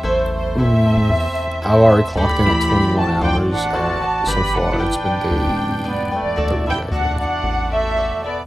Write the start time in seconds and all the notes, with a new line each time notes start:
Already playing: E4 C5
0.03 A1 A3 E4 A4 C5 E5
0.08 A3
0.33 A3 C5
0.58 C4 E4 A4 C5 E5
0.85 A4 C5 E5
1.10 E2
1.62 C4 E4 A4 C5 E5
1.67 E5
1.91 A4 C5 E5
2.16 D2 C4 G4 A4 C5 D5 G5 B5
2.68 A4 C5 D5 G5
2.96 F#4 C5 D5 G5 A5
3.21 D2 D4 F#4 A4 C5 D5 F#5 G5
3.52 D4 F#5
3.73 F#4 A4 C5 D5 F#5 A5
4.02 C5 D5 F#5
4.25 G1 B3 D4 G4 B4 D5 G5 B5
4.56 D4 F#5
4.78 D4 B4 D5 G5
5.05 B4 D5 G5
5.31 D2
5.84 B3 D4 B4 D5 G5
5.88 D5
6.11 A3 B4 D5 G5
6.17 D5
6.36 D2 E4 F#4 A4 D5 E5
6.66 E4 A4 D5 E5 G5
6.91 D2 D4 F#4 A4 D5 E5 F#5
7.19 D4 F#5
7.43 A1
7.71 A3 A4 D5 E5
7.97 F#4 A4 D5 E5
8.23 B3 A4 D5 E5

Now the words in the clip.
Mm, i've already clocked in at 21 hours at so far. It's been day three i think